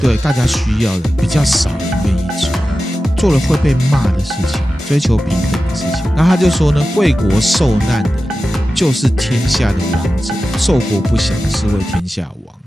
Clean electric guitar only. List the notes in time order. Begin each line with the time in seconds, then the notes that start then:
0.04 E4 F4 C5
0.29 muted clean electric guitar stroke
0.43 E4 F4 C5
0.79 muted clean electric guitar stroke
1.04 muted clean electric guitar stroke
1.18 E4 F4 C5
1.54 E4 F4 D5
1.93 muted clean electric guitar stroke
2.04 E4 F4 C5
2.29 muted clean electric guitar stroke
2.43 E4 F4 D5
2.79 muted clean electric guitar stroke
3.04 muted clean electric guitar stroke
3.18 E4 F4 C5
3.54 E4 F4 C5
3.93 muted clean electric guitar stroke
4.04 E4 F4 C5
4.30 muted clean electric guitar stroke
4.43 E4 F4 C5
4.79 muted clean electric guitar stroke
5.04 muted clean electric guitar stroke
5.18 E4 F4 C5
5.55 E4 F4 C5
5.93 muted clean electric guitar stroke
6.05 E4 F4 A4
6.30 muted clean electric guitar stroke
6.43 E4 F4 C5
6.80 F5, muted clean electric guitar stroke
7.05 D5, muted clean electric guitar stroke
7.18 E4 F4 A4
7.31 E5
7.54 E4 F4 C5 F5
7.80 G5
7.94 muted clean electric guitar stroke
8.05 G4 A4 C5
8.30 muted clean electric guitar stroke
8.44 G4 A4 C5
8.80 muted clean electric guitar stroke
9.05 muted clean electric guitar stroke
9.18 G4 A4 C5
9.55 G4 A4 C5
9.93 muted clean electric guitar stroke
10.04 G4 A4 C5
10.30 muted clean electric guitar stroke
10.43 G4 A4 C5
10.79 C5, muted clean electric guitar stroke
11.04 E5, muted clean electric guitar stroke
11.18 G4 A4 C5
11.54 G4 A4 C5 G5
11.79 A5
11.92 muted clean electric guitar stroke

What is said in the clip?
对，大家需要的比较少人愿意做，嗯，做了会被骂的事情，追求平等的事情。然后他就说呢，为国受难的呢，就是天下的王者；受国不祥是为天下王。